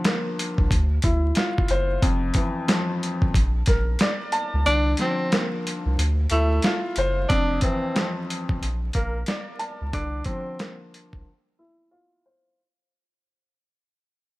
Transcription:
Already playing: upright piano D3 F3
0.04 upright piano A#3, snare, closed hi-hat
0.39 closed hi-hat
0.58 sub bass C2, kick
0.71 sub bass D2, kick, closed hi-hat
1.02 sub bass D2, upright piano E4, kick, closed hi-hat
1.35 upright piano F4, snare, closed hi-hat
1.58 kick
1.68 sub bass F#1, upright piano C5, closed hi-hat
2.02 sub bass F1, upright piano F2, kick, closed hi-hat
2.34 upright piano E3, kick, closed hi-hat
2.68 upright piano F3, snare, closed hi-hat
3.03 closed hi-hat
3.22 sub bass G1, kick
3.34 sub bass A#1, kick, closed hi-hat
3.66 sub bass A#1, upright piano A#4, kick, snare, closed hi-hat
3.99 upright piano D5, snare, closed hi-hat
4.32 upright piano A5, closed hi-hat
4.54 sub bass C#2
4.66 sub bass C2, upright piano D3, tenor saxophone D4, closed hi-hat
4.97 upright piano F3, tenor saxophone C4, snare, closed hi-hat
5.32 upright piano A#3, snare, closed hi-hat
5.67 closed hi-hat
5.86 sub bass C2
5.98 sub bass D2, closed hi-hat
6.30 sub bass D2, tenor saxophone A3, upright piano E4, closed hi-hat
6.62 upright piano F4, snare, closed hi-hat
6.96 sub bass F#1, upright piano C5, closed hi-hat
7.29 sub bass F1, upright piano F2, tenor saxophone D4, kick, closed hi-hat
7.61 upright piano E3, tenor saxophone C4, kick, closed hi-hat
7.95 upright piano F3, snare, closed hi-hat
8.30 closed hi-hat
8.49 sub bass G1, kick
8.62 sub bass A#1, closed hi-hat
8.93 sub bass A#1, tenor saxophone A#3, upright piano A#4, kick, closed hi-hat
9.26 upright piano D5, snare, closed hi-hat
9.59 upright piano A5, closed hi-hat
9.81 sub bass C#2
9.93 sub bass C2, upright piano D3, tenor saxophone D4, kick, closed hi-hat
10.25 upright piano F3, tenor saxophone C4, kick, closed hi-hat
10.59 upright piano A#3, snare, closed hi-hat
10.94 closed hi-hat
11.13 sub bass C2, kick
11.59 upright piano E4
11.91 upright piano F4
12.26 upright piano C5

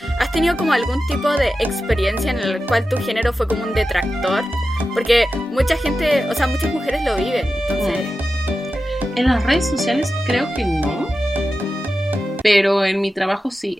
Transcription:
Already playing: accordion F5
0.08 sub bass G1, davul low
0.20 davul high
0.34 nylon-string guitar G3 B3 D4 G4, accordion G5, davul high
0.59 nylon-string guitar G3 B3 D4 G4, accordion G#5, davul high
0.74 accordion B5
0.83 sub bass D2, davul high
1.00 accordion C6
1.11 nylon-string guitar G3 B3 D4 G4, accordion D6 D#6, davul high
1.28 accordion C6
1.37 sub bass G1, accordion B5, davul high, davul low
1.54 accordion G#5
1.65 nylon-string guitar G3 B3 D4 G4, davul high
1.69 accordion G5
1.82 accordion F5
1.90 sub bass C2, accordion D#5, davul low
2.04 davul high
2.17 nylon-string guitar G3 C4 D#4 G4, accordion D5, davul high
2.43 nylon-string guitar G3 C4 D#4 G4, davul high
2.47 accordion C5
2.59 accordion D5
2.68 sub bass G2, davul high
2.86 accordion D#5
2.97 nylon-string guitar G3 C4 D#4 G4, davul high
3.23 sub bass C2, davul high, davul low
3.50 nylon-string guitar G3 C4 D#4 G4, accordion F5, davul high
3.61 accordion D#5
3.74 sub bass G1, accordion G5, davul low
3.86 accordion G#5
3.99 nylon-string guitar G3, accordion G5, davul high
4.03 nylon-string guitar B3 D4 G4
4.12 accordion F5, davul high
4.22 accordion G5
4.27 nylon-string guitar G3 B3 D4 G4, davul high
4.36 accordion B5
4.48 sub bass D2, accordion B5
4.53 davul high
4.63 accordion C6
4.76 nylon-string guitar G3 B3, accordion D6
4.80 nylon-string guitar D4 G4, davul high
4.90 accordion C6, davul high
5.05 sub bass G1, davul high
5.19 accordion B5, davul high
5.33 nylon-string guitar G3 B3 D4 G4, davul high
5.46 davul high
5.59 sub bass G1, accordion B4, fiddle B4, davul low
5.73 davul high
5.86 nylon-string guitar D3 G3 B3 D4 G4, davul high
6.11 nylon-string guitar D3 G3 B3 D4 G4, fiddle D5, accordion D5, davul high
6.37 sub bass D2, fiddle D#5, accordion D#5, davul high
6.51 davul high
6.62 nylon-string guitar D3 G3 B3 D4 G4, accordion F5, fiddle F5, davul high
6.89 sub bass G1, fiddle G5, accordion G5, davul high
7.17 nylon-string guitar D3 G3 B3 D4 G4, fiddle F5, accordion F5, davul high
7.43 sub bass G1, fiddle D5, accordion D5, davul low
7.57 davul high
7.69 nylon-string guitar D3 G3 B3 D4 G4, davul high
7.95 nylon-string guitar D3 G3 B3 D4 G4, fiddle D#5, accordion D#5, davul high
8.19 sub bass D2, fiddle D#5, accordion D#5, davul high
8.34 davul high
8.46 nylon-string guitar D3 G3 B3 D4 G4, fiddle D5, accordion D5, davul high
8.72 sub bass G1, accordion C5, fiddle C5, davul high
9.00 nylon-string guitar D3 G3 B3 D4 G4, fiddle B4, accordion B4, davul high
9.26 sub bass C2, fiddle C5, accordion C5, davul low
9.41 davul high
9.53 nylon-string guitar D#3 G3 C4 D#4 G4, davul high
9.77 nylon-string guitar D#3 G3 C4 D#4 G4, accordion D5, fiddle D5, davul high
10.03 sub bass G2, accordion D#5, fiddle D#5, davul high
10.16 davul high
10.30 nylon-string guitar D#3 G3 C4 D#4 G4, fiddle F5, accordion F5, davul high
10.56 sub bass C2, fiddle G5, accordion G5, davul high
10.83 nylon-string guitar D#3 G3 C4 D#4 G4, accordion F5, fiddle F5, davul high
11.09 sub bass C2, fiddle D5, accordion D5, davul low
11.36 nylon-string guitar D#3 G3 C4 D#4 G4, davul high
11.48 accordion D#5, davul high
11.52 fiddle D#5
11.60 nylon-string guitar D#3 G3 C4 D#4 G4, fiddle D#5, accordion D#5, davul high
11.85 sub bass G2, accordion D5, fiddle D5, davul high
12.13 nylon-string guitar D#3 G3 C4 D#4 G4, fiddle C5, accordion C5, davul high
12.26 davul high

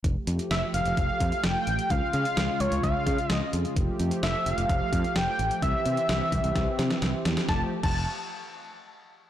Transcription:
0.04 fretless electric bass F1, analog synth pad A3, kick, closed hi-hat
0.27 fretless electric bass F2, closed hi-hat
0.39 closed hi-hat
0.51 fretless electric bass F1, analog synth lead E5, snare, closed hi-hat
0.74 fretless electric bass F1, analog synth lead F5, closed hi-hat
0.86 fretless electric bass F1, closed hi-hat
0.97 fretless electric bass F1, kick, closed hi-hat
1.20 fretless electric bass F2, kick, closed hi-hat
1.32 closed hi-hat
1.44 fretless electric bass F1, analog synth lead G5, snare, closed hi-hat
1.67 fretless electric bass A1, closed hi-hat
1.79 closed hi-hat
1.90 fretless electric bass C#2, analog synth pad C#3 F4, analog synth lead F5, kick, closed hi-hat
2.13 fretless electric bass C#3, analog synth lead F5, closed hi-hat
2.25 closed hi-hat
2.37 fretless electric bass C#2, snare, closed hi-hat
2.60 fretless electric bass C#2, analog synth lead C#5, closed hi-hat
2.72 fretless electric bass C#2, closed hi-hat
2.83 fretless electric bass C#2, analog synth lead F5, kick, closed hi-hat
3.07 fretless electric bass C#3, kick, closed hi-hat
3.18 closed hi-hat
3.30 fretless electric bass C#2, analog synth lead D#5, snare, closed hi-hat
3.53 fretless electric bass F2, closed hi-hat
3.65 closed hi-hat
3.76 fretless electric bass F1, analog synth pad F3 A3 G4, kick, closed hi-hat
3.99 fretless electric bass F2, closed hi-hat
4.11 closed hi-hat
4.23 fretless electric bass F1, analog synth lead E5, snare, closed hi-hat
4.46 fretless electric bass F1, analog synth lead F5, closed hi-hat
4.58 fretless electric bass F1, closed hi-hat
4.69 fretless electric bass F1, kick, closed hi-hat
4.93 fretless electric bass F2, kick, closed hi-hat
5.04 closed hi-hat
5.16 fretless electric bass F1, analog synth lead G5, snare, closed hi-hat
5.39 fretless electric bass A1, closed hi-hat
5.51 closed hi-hat
5.62 fretless electric bass C2, analog synth pad E3 C4, analog synth lead E5, kick, closed hi-hat
5.86 fretless electric bass C3, closed hi-hat
5.97 closed hi-hat
6.09 fretless electric bass C2, snare, closed hi-hat
6.32 fretless electric bass C2, kick, closed hi-hat
6.44 fretless electric bass C2, closed hi-hat
6.56 fretless electric bass C2, kick, snare, closed hi-hat
6.79 fretless electric bass C3, snare, closed hi-hat
6.91 snare, closed hi-hat
7.02 fretless electric bass C2, snare, closed hi-hat
7.25 fretless electric bass E2, snare, closed hi-hat
7.37 snare, closed hi-hat
7.49 fretless electric bass F1, analog synth pad F3 A3 G4, analog synth lead A5, kick, snare
7.83 fretless electric bass F1, analog synth lead A5, kick, crash

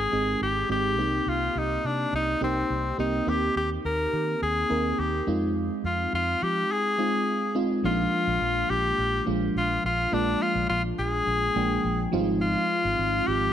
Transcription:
Already playing: fm electric piano G#3 C4 D#4 G4, tenor saxophone G#4
0.12 fingered electric bass G#1, fm electric piano G#3 C4 D#4 G#4
0.41 fingered electric bass G#1, tenor saxophone G4
0.69 fingered electric bass G#1, fm electric piano G#3 C4 D#4 G4, tenor saxophone G4
0.98 fingered electric bass C2, fm electric piano A#3 C4 D#4 G4
1.26 fingered electric bass C2, tenor saxophone F4
1.55 fingered electric bass C2, tenor saxophone D#4
1.84 fingered electric bass C3, tenor saxophone D4
2.12 fingered electric bass C2, tenor saxophone D#4
2.40 fingered electric bass C2, fm electric piano A#3 C4 D#4 G4, tenor saxophone C4
2.70 fingered electric bass C2
2.98 fingered electric bass C2, fm electric piano A#3 C4 D#4 G4, tenor saxophone D#4
3.27 fingered electric bass D#2, fm electric piano A#3 C4 D#4 G4, tenor saxophone G4
3.56 fingered electric bass D#2, tenor saxophone G4
3.84 fingered electric bass D#2, tenor saxophone A#4
4.13 fingered electric bass D#3
4.42 fingered electric bass D#2, tenor saxophone G#4
4.69 fingered electric bass D#2, fm electric piano A#3 C4 D#4 A#4
4.98 fingered electric bass D#2, tenor saxophone G4
5.27 fingered electric bass F2, fm electric piano G#3 C4 D#4 F4
5.84 fingered electric bass F2, tenor saxophone F4
6.13 fingered electric bass F2, tenor saxophone F4
6.42 fingered electric bass F3, tenor saxophone G4
6.72 tenor saxophone G#4
6.98 fm electric piano G#3 C4 D#4 F4
7.55 fm electric piano G#3 C4 D#4 F4
7.84 fingered electric bass A#1, fm electric piano F3 G#3 A#3 D4 D#4, tenor saxophone F4
7.91 fm electric piano F4
8.27 fingered electric bass A#1
8.41 fingered electric bass A#1
8.70 fingered electric bass A#1, tenor saxophone G4
8.98 fingered electric bass A#1
9.26 fingered electric bass A#1, fm electric piano F3 G#3 A#3 D4 F4
9.55 fingered electric bass A#1, tenor saxophone F4
9.84 fingered electric bass A#1, tenor saxophone F4
10.12 fingered electric bass A#1, fm electric piano F3 G#3 A#3 D4 F4, tenor saxophone D4
10.42 tenor saxophone F4
10.55 fingered electric bass A#1
10.69 fingered electric bass A#1, tenor saxophone F4
10.98 fingered electric bass A#1, tenor saxophone G#4
11.27 fingered electric bass A#1
11.55 fingered electric bass A#1, fm electric piano F3 G#3 A#3 D4 G5
11.84 fingered electric bass A#1
12.12 fingered electric bass G#1, fm electric piano F3 G3 C4 D#4 F4
12.19 fm electric piano G#3
12.41 tenor saxophone F4
12.84 fingered electric bass G#1
12.99 fingered electric bass G#1
13.27 fingered electric bass G#1, tenor saxophone G4

